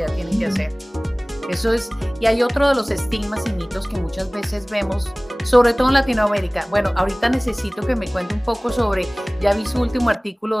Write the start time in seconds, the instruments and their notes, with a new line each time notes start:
Already playing: fm bass G#1, analog synth pad F#4
0.07 analog synth pad G#3 C#4 A#4, synth stab D#4 F#4 G#4 A#4 C#5, synth arpeggio sound F#4, kick, closed hi-hat, crash, cabasa
0.22 closed hi-hat, cabasa
0.32 fm bass G#1, open hi-hat, cabasa
0.46 synth arpeggio sound G#4, cabasa
0.56 finger snap, kick, closed hi-hat, cabasa
0.70 closed hi-hat, cabasa
0.80 open hi-hat, cabasa
0.94 fm bass D#2, synth stab D#4 F#4 G#4 A#4 C#5, closed hi-hat, cabasa
1.04 fm bass D#1, synth arpeggio sound A#4, kick, closed hi-hat, cabasa
1.19 synth arpeggio sound F#4, closed hi-hat, cabasa
1.29 fm bass F#1, synth arpeggio sound G#4, open hi-hat, cabasa
1.42 synth stab D#4 F#4 G#4 A#4 C#5, synth arpeggio sound A#4, closed hi-hat, cabasa, high woodblock
1.52 synth arpeggio sound F#4, finger snap, kick, closed hi-hat, cabasa
1.67 fm bass G#1, synth arpeggio sound G#4, closed hi-hat, cabasa
1.77 synth arpeggio sound A#4, open hi-hat, cabasa
1.91 fm bass G#1, cabasa, high woodblock
2.00 synth stab D#4 F#4 G#4 A#4 C#5, synth arpeggio sound F#4, kick, closed hi-hat, cabasa
2.15 closed hi-hat, cabasa
2.25 fm bass G#1, open hi-hat, cabasa
2.40 synth arpeggio sound G#4, closed hi-hat, cabasa
2.49 finger snap, kick, closed hi-hat, cabasa
2.64 closed hi-hat, cabasa
2.74 open hi-hat, cabasa
2.88 fm bass D#2, synth stab D#4 F#4 G#4 A#4 C#5, kick, closed hi-hat, cabasa
2.98 synth arpeggio sound A#4, kick, closed hi-hat, cabasa
3.12 fm bass F#1, synth arpeggio sound F#4, finger snap, closed hi-hat, cabasa
3.22 synth arpeggio sound G#4, open hi-hat, cabasa
3.35 fm bass D#2, synth stab D#4 F#4 G#4 A#4 C#5, synth arpeggio sound A#4, cabasa, high woodblock
3.46 synth arpeggio sound F#4, finger snap, kick, closed hi-hat, cabasa
3.61 synth arpeggio sound G#4, closed hi-hat, cabasa, high woodblock
3.71 fm bass F#1, synth arpeggio sound A#4, open hi-hat, cabasa
3.85 cabasa, high woodblock
3.94 synth stab E4 F#4 G#4 B4 C#5, analog synth pad E4 F#4 B4, synth arpeggio sound F#4, kick, closed hi-hat, cabasa
4.09 closed hi-hat, cabasa
4.19 fm bass F#1, open hi-hat, cabasa
4.33 synth arpeggio sound G#4, cabasa
4.43 finger snap, kick, closed hi-hat, cabasa
4.57 closed hi-hat, cabasa
4.68 open hi-hat, cabasa
4.81 fm bass C#2, synth stab E4 F#4 G#4 B4 C#5, closed hi-hat, cabasa
4.92 fm bass C#2, synth arpeggio sound B4, kick, closed hi-hat, cabasa
5.06 synth arpeggio sound F#4, closed hi-hat, cabasa
5.16 fm bass E1, synth arpeggio sound G#4, open hi-hat, cabasa
5.29 synth stab E4 F#4 G#4 B4 C#5, synth arpeggio sound B4, closed hi-hat, cabasa, high woodblock
5.40 synth arpeggio sound F#4, finger snap, kick, closed hi-hat, cabasa
5.54 fm bass F#1, synth arpeggio sound G#4, closed hi-hat, cabasa
5.64 synth arpeggio sound B4, open hi-hat, cabasa
5.78 fm bass F#1, cabasa, high woodblock
5.88 synth stab E4 F#4 G#4 B4 C#5, synth arpeggio sound F#4, kick, closed hi-hat, cabasa
6.03 closed hi-hat, cabasa
6.13 fm bass F#1, open hi-hat, cabasa
6.26 synth arpeggio sound G#4, closed hi-hat, cabasa
6.37 finger snap, kick, closed hi-hat, cabasa
6.51 closed hi-hat, cabasa
6.61 open hi-hat, cabasa
6.75 fm bass C#2, synth stab E4 F#4 G#4 B4 C#5, kick, closed hi-hat, cabasa
6.85 synth arpeggio sound B4, kick, closed hi-hat, cabasa
6.99 fm bass E1, synth arpeggio sound F#4, finger snap, closed hi-hat, cabasa
7.09 synth arpeggio sound G#4, open hi-hat, cabasa
7.23 fm bass C#2, synth stab E4 F#4 G#4 B4 E5, synth arpeggio sound B4, closed hi-hat, cabasa, high woodblock
7.33 synth arpeggio sound F#4, finger snap, kick, closed hi-hat, cabasa
7.47 fm bass E1, synth arpeggio sound G#4, closed hi-hat, cabasa, high woodblock
7.58 fm bass C#2, analog synth pad B3 D#4 C#5, synth arpeggio sound B4, open hi-hat, cabasa
7.72 cabasa, high woodblock
7.81 synth stab D#4 F#4 G#4 B4 C#5, synth arpeggio sound F#4, kick, closed hi-hat, cabasa
7.96 closed hi-hat, cabasa
8.06 fm bass C#2, open hi-hat, ride, cabasa
8.20 synth arpeggio sound G#4, cabasa
8.30 finger snap, kick, closed hi-hat, cabasa
8.44 closed hi-hat, cabasa
8.54 open hi-hat, ride, cabasa
8.68 fm bass G#1, synth stab D#4 F#4 G#4 B4 C#5, closed hi-hat, cabasa
8.78 fm bass G#1, synth arpeggio sound B4, kick, closed hi-hat, cabasa
8.93 synth arpeggio sound F#4, closed hi-hat, cabasa
9.02 fm bass B1, synth arpeggio sound G#4, open hi-hat, ride, cabasa
9.16 synth stab D#4 F#4 G#4 B4 C#5, synth arpeggio sound B4, closed hi-hat, cabasa, high woodblock
9.27 synth arpeggio sound F#4, finger snap, kick, closed hi-hat, cabasa
9.41 fm bass C#2, synth arpeggio sound G#4, closed hi-hat, cabasa
9.51 synth arpeggio sound B4, open hi-hat, ride, cabasa
9.65 fm bass C#2, cabasa, high woodblock
9.75 synth stab D#4 F#4 G#4 B4 C#5, synth arpeggio sound F#4, kick, closed hi-hat, cabasa
9.90 closed hi-hat, cabasa
10.00 fm bass C#2, open hi-hat, ride, cabasa